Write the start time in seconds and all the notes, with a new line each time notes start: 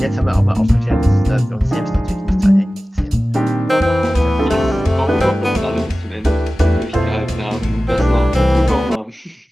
Already playing: D3 F3 A#3 C4 F4
0.00 G#2
0.21 F#2
0.33 G2, closed hi-hat
0.55 A2, closed hi-hat
0.68 A#2, closed hi-hat
0.90 D2 D3 F3 A#3 C4 F4
1.03 G2, closed hi-hat
1.25 C3, closed hi-hat
1.38 A#2, closed hi-hat
1.61 C3
1.71 D3 F3 G#3 D4 D#4 G#4, closed hi-hat
1.94 D#3
2.08 F3, closed hi-hat
2.28 F#3
2.42 G3, closed hi-hat
2.76 closed hi-hat
2.98 D3
3.11 A#2, closed hi-hat
3.34 D#3 G3 C4 D4 G4, closed hi-hat
3.46 closed hi-hat
3.69 D#3 C4
3.80 F2 E3 C4, ride
4.03 snare, ride
4.15 D2 E3 B3, hi-hat pedal, ride
4.39 D3 G3 C4 F4 A4
4.50 E2 C3 A3, hi-hat pedal, ride
4.63 C2
4.71 A1 B2 G3
4.84 F2 C3 A3, ride
5.06 D3 E3 A3 B3 D4 G4 B4
5.19 G2 E3 C4, ride
5.43 D3 B3
5.55 E2 C3 A3, hi-hat pedal, ride
5.77 snare, ride
5.89 F2, ride
6.24 D2 E3 A3 D4 G4 B4, hi-hat pedal, ride
6.46 ride
6.59 E2 E3 A3 D4 G4 B4, hi-hat pedal, ride
6.81 muted upright bass stroke, ride
6.93 F2 B2 E4 F4 A4 C5, ride
7.28 E2, hi-hat pedal, ride
7.51 snare, ride
7.62 A1, ride
7.88 E3 C4
7.97 B1 E3 G3 A3 D4 G4 B4, ride
8.02 D4
8.32 C2 E3 C4, hi-hat pedal, ride
8.55 snare, ride
8.67 D2 D3 B3, hi-hat pedal, ride
8.88 C3 A3, snare